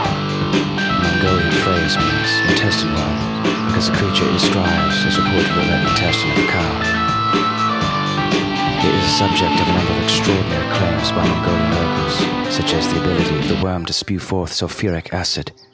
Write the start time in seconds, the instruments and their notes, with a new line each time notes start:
0.04 fingered electric bass G1, distorted electric guitar G2 D3 G3, kick, closed hi-hat
0.29 closed hi-hat
0.41 kick
0.53 fingered electric bass G1, snare, closed hi-hat
0.66 kick
0.77 distorted electric guitar G2 D3 G3, lead electric guitar G5, snare, closed hi-hat
0.90 fingered electric bass B1, lead electric guitar E5, kick
1.02 lead electric guitar G5, closed hi-hat
1.14 lead electric guitar G5
1.26 fingered electric bass D2, lead electric guitar E5, kick, closed hi-hat
1.39 lead electric guitar G5
1.50 distorted electric guitar G2 D3 G3, lead electric guitar G5, snare, closed hi-hat
1.62 fingered electric bass G1, lead electric guitar E5
1.76 lead electric guitar G5, closed hi-hat
1.85 lead electric guitar G5
1.97 fingered electric bass A1, distorted electric guitar A2 E3 A3, lead electric guitar E5, kick, closed hi-hat
2.10 lead electric guitar G5
2.24 lead electric guitar A5, closed hi-hat
2.47 fingered electric bass A1, snare, closed hi-hat
2.71 distorted electric guitar A2 E3 A3, closed hi-hat
2.84 fingered electric bass E2
2.96 closed hi-hat
3.20 fingered electric bass A1, kick, closed hi-hat
3.44 distorted electric guitar A2 E3 A3, snare, closed hi-hat
3.58 fingered electric bass A1
3.69 closed hi-hat
3.92 fingered electric bass G1, distorted electric guitar G2 D3 G3, kick, closed hi-hat
4.18 closed hi-hat
4.31 snare
4.42 fingered electric bass G1, snare, closed hi-hat
4.64 distorted electric guitar G2 D3 G3, lead electric guitar G5, closed hi-hat
4.78 fingered electric bass B1, lead electric guitar E5
4.90 lead electric guitar G5, closed hi-hat
5.02 lead electric guitar G5
5.14 fingered electric bass D2, lead electric guitar E5, kick, closed hi-hat
5.25 lead electric guitar G5
5.37 distorted electric guitar G2 D3 G3, lead electric guitar G5, snare, closed hi-hat
5.50 fingered electric bass E2, lead electric guitar E5
5.59 lead electric guitar G5, closed hi-hat
5.72 lead electric guitar G5
5.84 fingered electric bass A1, distorted electric guitar A2 E3 A3, lead electric guitar E5, kick, closed hi-hat
5.96 lead electric guitar G5
6.09 lead electric guitar C6, closed hi-hat
6.25 snare
6.36 fingered electric bass A1, snare, closed hi-hat
6.59 distorted electric guitar A2 E3 A3, closed hi-hat
6.72 fingered electric bass E2
6.82 lead electric guitar A5, closed hi-hat
6.94 lead electric guitar E5
7.08 fingered electric bass A1, kick, closed hi-hat
7.31 distorted electric guitar A2 E3 A3, snare, closed hi-hat
7.45 fingered electric bass A1
7.57 closed hi-hat
7.69 lead electric guitar D5
7.80 fingered electric bass G1, distorted electric guitar G2 D3 G3, kick, closed hi-hat
7.91 lead electric guitar D5
8.06 closed hi-hat
8.17 lead electric guitar G4, kick
8.31 fingered electric bass G1, snare, closed hi-hat
8.43 kick
8.54 distorted electric guitar G2 D3 G3, snare, closed hi-hat
8.67 fingered electric bass B1, kick
8.78 fingered electric bass D2, distorted electric guitar D3 A3 D4, lead electric guitar A4, closed hi-hat
9.04 fingered electric bass A1, kick, closed hi-hat
9.28 fingered electric bass G1, snare
9.51 fingered electric bass A1, distorted electric guitar D3 A3 D4, snare
9.67 snare
9.75 fingered electric bass A1, distorted electric guitar A2 E3 A3, lead electric guitar A3, kick, closed hi-hat
10.02 closed hi-hat
10.14 kick
10.26 snare, closed hi-hat
10.38 kick
10.49 fingered electric bass A1, lead electric guitar C4, snare, closed hi-hat
10.74 fingered electric bass A1, lead electric guitar D4, closed hi-hat
10.98 fingered electric bass C2, lead electric guitar E4, kick, closed hi-hat
11.23 lead electric guitar E4, snare, closed hi-hat
11.47 fingered electric bass A1, distorted electric guitar A2 E3 A3, kick, closed hi-hat
11.70 fingered electric bass G1, distorted electric guitar G2 D3 G3, lead electric guitar B3, kick, closed hi-hat
11.96 closed hi-hat
12.08 kick
12.18 lead electric guitar B3, snare, closed hi-hat
12.32 kick
12.44 fingered electric bass G1, lead electric guitar C4, closed hi-hat
12.68 fingered electric bass G1, lead electric guitar B3, closed hi-hat
12.81 snare
12.93 fingered electric bass B1, kick, closed hi-hat
13.18 lead electric guitar A3, snare, closed hi-hat
13.41 fingered electric bass C2, distorted electric guitar G2 D3 G3, kick, closed hi-hat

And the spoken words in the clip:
The Mongolian phrase means intestine worm because the creature it describes is reported to look like the intestine of a cow. It is the subject of a number of extraordinary claims by Mongolian locals, such as the ability of the worm to spew forth sulfuric acid